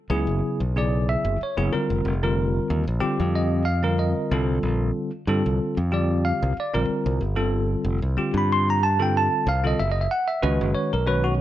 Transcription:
0.10 fingered electric bass C#2, tine electric piano C#3 F#3 B3 E4 G#4
0.27 fingered electric bass F#1
0.60 fingered electric bass B1
0.76 tine electric piano C#3 F#3 B3 E4 G#4 D5
1.09 tine electric piano E5
1.25 fingered electric bass F#1
1.41 tine electric piano C#5, muted fingered electric bass stroke
1.57 fingered electric bass F#1, tine electric piano C#3 F#3 B3 E4 G#4
1.73 tine electric piano D3 G3 C4 F4 A#4
1.90 fingered electric bass F1
2.05 fingered electric bass F1
2.23 tine electric piano D3 G3 C4 F4 A#4
2.70 fingered electric bass D#2
2.87 fingered electric bass A#1
3.00 tine electric piano D3 G3 C4 F4 G4, muted fingered electric bass stroke
3.20 fingered electric bass F2
3.35 tine electric piano D#5
3.65 tine electric piano F5
3.83 tine electric piano D3 G3 C4 F4 A#4
3.99 tine electric piano D#5
4.31 fingered electric bass C2, tine electric piano D3 G3 C4 F4 A4
4.63 fingered electric bass A#1
5.27 fingered electric bass G2, tine electric piano D3 G3 C4 F4 A4
5.46 fingered electric bass C2
5.77 fingered electric bass F2
5.91 tine electric piano D3 G3 C4 F4 G4 D5
6.25 tine electric piano F5
6.42 fingered electric bass C2
6.60 tine electric piano D5
6.74 fingered electric bass A#1, tine electric piano D3 G3 C4 F4 A#4
6.89 muted fingered electric bass stroke
7.06 fingered electric bass C2
7.21 fingered electric bass G1
7.36 tine electric piano D3 G3 C4 F4 A4
7.85 fingered electric bass F1
8.02 fingered electric bass C2
8.17 tine electric piano D3 G3 C4 F4 G4, muted fingered electric bass stroke
8.34 fingered electric bass G2, tine electric piano B5
8.53 tine electric piano C6
8.70 tine electric piano A#5
8.83 tine electric piano A5
8.99 tine electric piano D3 G3 C4 F4 A4 G5
9.17 tine electric piano A5
9.47 fingered electric bass C2, tine electric piano F5
9.64 tine electric piano D3 G3 C4 F4 A4 D#5
9.80 fingered electric bass F#1, tine electric piano E5
9.92 tine electric piano D#5
10.01 tine electric piano E5
10.11 tine electric piano F#5
10.28 tine electric piano E5
10.42 fingered electric bass C#2, tine electric piano D#3 G#3 C#4 F#4 B4 D#5
10.61 fingered electric bass F#1
10.75 tine electric piano C#5
10.93 fingered electric bass B1, tine electric piano A#4
11.06 tine electric piano D#3 G#3 C#4 F#4 B4 C#5
11.24 tine electric piano F#4

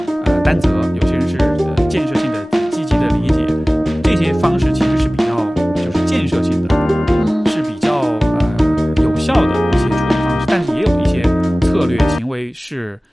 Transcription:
0.07 grand piano D#4, closed hi-hat
0.26 fretless electric bass F2, grand piano D4, kick, closed hi-hat
0.45 fretless electric bass F2, kick, closed hi-hat
0.64 fretless electric bass F2, grand piano D#4, kick, closed hi-hat
0.83 closed hi-hat
1.01 fretless electric bass F2, grand piano D#4, kick, closed hi-hat
1.21 closed hi-hat
1.39 fretless electric bass D#2, grand piano D4, kick, closed hi-hat
1.59 grand piano G4, closed hi-hat
1.77 fretless electric bass D#2, grand piano F4, kick, closed hi-hat
1.97 grand piano D#4, closed hi-hat
2.15 grand piano D#4, snare, closed hi-hat
2.34 closed hi-hat
2.53 grand piano F4, snare, closed hi-hat
2.72 grand piano D#4, closed hi-hat
2.91 fretless electric bass A#1, grand piano D4, kick, snare, closed hi-hat
3.10 fretless electric bass A#1, kick, closed hi-hat
3.29 fretless electric bass D#2, grand piano D#4, kick, closed hi-hat
3.48 fretless electric bass D#2, closed hi-hat
3.67 fretless electric bass D#2, grand piano D#4, kick, closed hi-hat
3.86 fretless electric bass D#2, snare, closed hi-hat
4.04 fretless electric bass F2, grand piano D#4, kick, closed hi-hat
4.24 grand piano G#4, closed hi-hat
4.43 fretless electric bass C2, grand piano F4, closed hi-hat
4.62 grand piano D#4, kick, closed hi-hat
4.81 grand piano D#4, snare, closed hi-hat
5.00 kick, closed hi-hat
5.19 grand piano F4, snare, closed hi-hat
5.38 grand piano D#4, closed hi-hat
5.56 fretless electric bass F2, grand piano D4, closed hi-hat
5.75 fretless electric bass F2, snare, closed hi-hat
5.94 fretless electric bass F2, grand piano D#4, snare, closed hi-hat
6.13 closed hi-hat
6.32 fretless electric bass F2, grand piano D#4, closed hi-hat
6.52 closed hi-hat
6.69 fretless electric bass D#2, tonewheel organ G3 C4 F4, grand piano D4, kick, closed hi-hat
6.89 grand piano G4, closed hi-hat
7.07 fretless electric bass D#2, grand piano F4, kick, snare, closed hi-hat
7.27 grand piano D#4, closed hi-hat
7.46 grand piano D#4, snare, closed hi-hat
7.64 closed hi-hat
7.83 grand piano F4, snare, closed hi-hat
8.02 grand piano D#4, closed hi-hat
8.21 fretless electric bass A#1, grand piano D4, kick, closed hi-hat
8.40 fretless electric bass A#1, kick, closed hi-hat
8.59 fretless electric bass D#2, grand piano D#4, kick, closed hi-hat
8.77 fretless electric bass D#2, closed hi-hat
8.96 fretless electric bass D#2, grand piano D#4, kick, closed hi-hat
9.14 fretless electric bass D#2, closed hi-hat
9.33 fretless electric bass F2, tonewheel organ A#3 D#4 G4, grand piano D#4, kick, closed hi-hat
9.54 grand piano G#4, closed hi-hat
9.72 fretless electric bass C2, grand piano F4, kick, snare, closed hi-hat
9.90 tonewheel organ A#3 D#4 G4, grand piano D#4, closed hi-hat
10.10 grand piano D#4, snare, closed hi-hat
10.29 closed hi-hat
10.48 grand piano F4, snare, closed hi-hat
10.67 grand piano D#4, closed hi-hat
10.86 fretless electric bass F2, grand piano D4, kick, closed hi-hat
11.05 fretless electric bass F2, kick, closed hi-hat
11.24 fretless electric bass F2, grand piano D#4, kick, closed hi-hat
11.43 closed hi-hat
11.62 fretless electric bass F2, grand piano D#4, kick, closed hi-hat
11.81 closed hi-hat
11.99 fretless electric bass D#2, tonewheel organ A#3 D#4 G4, grand piano D4, kick, closed hi-hat

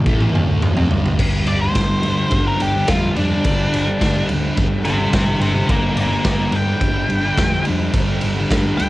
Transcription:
0.06 fingered electric bass A1, distorted electric guitar A2 E3 A3, kick
0.21 mid tom
0.32 fingered electric bass D#2, distorted electric guitar D#3 A#3, mid tom
0.46 fingered electric bass D2, distorted electric guitar D3 A3
0.61 fingered electric bass D#2, distorted electric guitar D#3 A#3, mid tom
0.74 fingered electric bass F2, distorted electric guitar F3 C4, floor tom
0.88 fingered electric bass G1, distorted electric guitar G2 D3 G3, floor tom
1.06 floor tom
1.15 fingered electric bass G1, distorted electric guitar G2 D3
1.19 distorted electric guitar G3, kick, crash
1.46 fingered electric bass G1, lead electric guitar D5, ride
1.57 distorted electric guitar G3
1.61 distorted electric guitar D3, lead electric guitar C5
1.71 distorted electric guitar G2 D3, kick, ride
1.76 fingered electric bass G1, distorted electric guitar G3, snare
2.02 distorted electric guitar G2 D3, fingered electric bass G2, ride
2.06 distorted electric guitar G3
2.14 distorted electric guitar G3
2.19 distorted electric guitar D3
2.27 distorted electric guitar G2 D3, ride
2.32 fingered electric bass G1, distorted electric guitar G3, kick
2.42 distorted electric guitar G3
2.47 distorted electric guitar D3, lead electric guitar A#4
2.57 distorted electric guitar G2 D3, ride
2.61 fingered electric bass G1, distorted electric guitar G3, lead electric guitar G4
2.72 distorted electric guitar G3
2.77 distorted electric guitar D3
2.85 fingered electric bass F2, distorted electric guitar G2 D3, kick, snare, ride
2.89 distorted electric guitar G3, lead electric guitar F4
3.15 fingered electric bass F2, distorted electric guitar G2 D3, lead electric guitar D4, ride
3.20 distorted electric guitar G3
3.31 distorted electric guitar G3
3.36 distorted electric guitar D3
3.44 fingered electric bass G1, distorted electric guitar G2 D3, kick, ride
3.49 distorted electric guitar G3
3.74 fingered electric bass G1, ride
3.86 distorted electric guitar D3 G3
4.00 fingered electric bass G1, distorted electric guitar G2 D3, kick, snare, ride
4.04 distorted electric guitar G3
4.29 fingered electric bass D2, distorted electric guitar G2, ride
4.33 distorted electric guitar D3 G3
4.43 distorted electric guitar G3
4.48 distorted electric guitar D3
4.56 distorted electric guitar G2 D3, fingered electric bass G2, kick, ride
4.60 distorted electric guitar G3
4.68 distorted electric guitar G3
4.73 distorted electric guitar D3
4.81 fingered electric bass G1, distorted electric guitar G2 D3, lead electric guitar C5, ride
4.86 distorted electric guitar G3, lead electric guitar G4
4.96 distorted electric guitar G3
5.00 distorted electric guitar D3
5.09 fingered electric bass G1, distorted electric guitar G2 D3, kick, ride
5.13 distorted electric guitar G3, lead electric guitar G4 C5, snare
5.37 fingered electric bass G1, distorted electric guitar G2 D3
5.41 distorted electric guitar G3, lead electric guitar G4 C5, ride
5.53 distorted electric guitar G3
5.58 distorted electric guitar D3
5.65 fingered electric bass G1, distorted electric guitar G2 D3
5.69 distorted electric guitar G3, lead electric guitar F4 D5, kick, ride
5.96 fingered electric bass G1, ride
6.00 lead electric guitar F4 D5
6.08 distorted electric guitar D3 G3
6.21 fingered electric bass G1, distorted electric guitar G2 D3 G3, kick, snare, ride
6.31 lead electric guitar F4 D5
6.49 distorted electric guitar G2 D3, fingered electric bass G2, ride
6.54 distorted electric guitar G3, lead electric guitar G5
6.64 distorted electric guitar G3
6.68 distorted electric guitar D3
6.77 distorted electric guitar G2 D3
6.81 fingered electric bass G1, distorted electric guitar G3, kick, ride
6.94 distorted electric guitar G3
6.98 distorted electric guitar D3
7.09 fingered electric bass G1, distorted electric guitar G2 D3, ride
7.13 distorted electric guitar G3
7.21 distorted electric guitar G3
7.26 distorted electric guitar D3
7.37 fingered electric bass F2, distorted electric guitar G2 D3, kick, snare, ride
7.42 distorted electric guitar G3
7.65 fingered electric bass F2, distorted electric guitar G2 D3, ride
7.70 distorted electric guitar G3
7.79 distorted electric guitar G3
7.84 distorted electric guitar D3
7.92 fingered electric bass G1, distorted electric guitar G2 D3, kick, ride
7.97 distorted electric guitar G3
8.21 fingered electric bass G1, ride
8.35 distorted electric guitar G3
8.40 distorted electric guitar D3
8.49 fingered electric bass G1, distorted electric guitar G2 D3, kick, snare, ride
8.54 distorted electric guitar G3
8.77 fingered electric bass D2, distorted electric guitar G2 D3 G3, lead electric guitar G5, ride

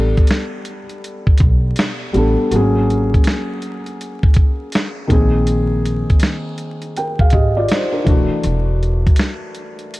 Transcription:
Already playing: upright bass A1, felt piano G3 B3 D4 A4
0.17 kick, closed hi-hat
0.27 snare, closed hi-hat
0.65 closed hi-hat
0.89 closed hi-hat
1.04 closed hi-hat
1.27 kick
1.38 upright bass B1, kick, closed hi-hat
1.76 snare, closed hi-hat
2.13 upright bass A1, felt piano G3 B3 D4, closed hi-hat
2.18 felt piano A4
2.50 upright bass G#1, felt piano F#3 A#3 C4, closed hi-hat
2.55 felt piano G#4
2.60 felt piano C#4
2.90 closed hi-hat
3.14 kick, closed hi-hat
3.24 snare, closed hi-hat
3.62 closed hi-hat
3.86 closed hi-hat
4.01 closed hi-hat
4.23 kick
4.34 kick, closed hi-hat
4.72 snare, closed hi-hat
5.07 upright bass A#1, felt piano D#3 A#3 C4, kick, closed hi-hat
5.12 felt piano G#4
5.47 closed hi-hat
5.85 closed hi-hat
6.10 kick, closed hi-hat
6.20 snare, closed hi-hat
6.58 closed hi-hat
6.82 closed hi-hat
6.97 felt piano A#4 G5, closed hi-hat
7.19 felt piano G#4 F5, kick
7.30 upright bass G#1, felt piano G4 D#5, kick, closed hi-hat
7.57 felt piano F4 D5
7.68 felt piano D#4 C5, snare, closed hi-hat
7.92 felt piano D4 A#4
8.04 upright bass E1, felt piano E3 A3 D4, kick, closed hi-hat
8.09 felt piano F#4
8.43 upright bass E1, closed hi-hat
8.83 closed hi-hat
9.07 kick, closed hi-hat
9.16 snare, closed hi-hat
9.55 closed hi-hat
9.79 closed hi-hat
9.94 closed hi-hat

